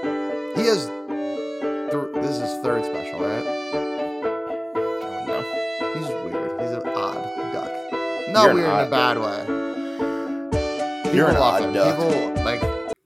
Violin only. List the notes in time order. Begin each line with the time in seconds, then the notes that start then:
Already playing: B4
0.87 B4
1.14 C#5
2.70 A4
2.95 E5
3.20 D5
3.99 A4
4.77 B4
5.01 F#5
5.28 E5
6.09 B4
6.87 B4
7.12 F#5
7.90 E5
8.42 D5
8.96 D5
9.23 C#5
10.54 D5
10.79 F#5
11.32 E5
11.60 D5
12.11 E5
12.37 D5
12.63 B4
12.90 B4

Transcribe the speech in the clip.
He has. Th- this is his third special, right? I wouldn't know. He's weird. He's an odd duck. Not You're weird in a bad way. You're an love odd him. duck. People like